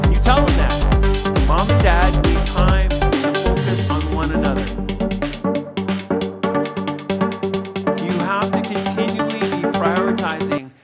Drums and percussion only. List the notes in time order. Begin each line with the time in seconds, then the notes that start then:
0.04 kick, closed hi-hat, shaker
0.15 closed hi-hat, shaker
0.26 closed hi-hat, open hi-hat
0.37 closed hi-hat, shaker
0.48 kick, snare, closed hi-hat, shaker
0.59 closed hi-hat, shaker
0.70 closed hi-hat, open hi-hat
0.81 closed hi-hat, shaker
0.92 kick, closed hi-hat, shaker
1.03 snare, shaker
1.14 closed hi-hat, open hi-hat
1.25 closed hi-hat, shaker
1.36 kick, snare, closed hi-hat, shaker
1.47 closed hi-hat, shaker
1.58 closed hi-hat, open hi-hat
1.69 snare, closed hi-hat, shaker
1.80 kick, closed hi-hat, shaker
1.91 open hi-hat, shaker
2.02 closed hi-hat, open hi-hat
2.13 closed hi-hat, shaker
2.24 kick, snare, closed hi-hat, shaker
2.35 snare, shaker
2.46 closed hi-hat, open hi-hat
2.58 closed hi-hat, shaker
2.68 kick, closed hi-hat, shaker
2.80 shaker
2.90 closed hi-hat, open hi-hat
3.02 closed hi-hat, shaker
3.13 snare, closed hi-hat, shaker
3.24 closed hi-hat, shaker
3.35 closed hi-hat, open hi-hat
3.46 closed hi-hat, shaker
3.57 closed hi-hat, crash
3.68 closed hi-hat
3.79 closed hi-hat
3.90 closed hi-hat
4.01 closed hi-hat
4.12 closed hi-hat
4.23 closed hi-hat
4.45 closed hi-hat
4.56 snare
4.67 closed hi-hat
4.89 closed hi-hat
5.00 closed hi-hat
5.11 closed hi-hat
5.22 snare
5.33 closed hi-hat
5.55 closed hi-hat
5.77 closed hi-hat
5.88 snare
5.99 closed hi-hat
6.21 closed hi-hat
6.43 closed hi-hat
6.65 closed hi-hat
6.77 closed hi-hat
6.87 closed hi-hat
6.99 closed hi-hat
7.10 closed hi-hat
7.21 closed hi-hat
7.32 closed hi-hat
7.43 closed hi-hat
7.54 closed hi-hat
7.65 closed hi-hat
7.76 closed hi-hat
7.98 closed hi-hat
8.09 snare
8.20 closed hi-hat
8.42 closed hi-hat
8.53 closed hi-hat
8.64 closed hi-hat
8.75 snare
8.86 closed hi-hat
9.08 closed hi-hat
9.30 closed hi-hat
9.41 snare
9.52 closed hi-hat
9.74 closed hi-hat
9.96 closed hi-hat
10.18 closed hi-hat
10.30 closed hi-hat
10.40 closed hi-hat
10.52 closed hi-hat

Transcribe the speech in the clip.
And you tell them that. Mom and dad need time to focus on one another. You have to continually be prioritizing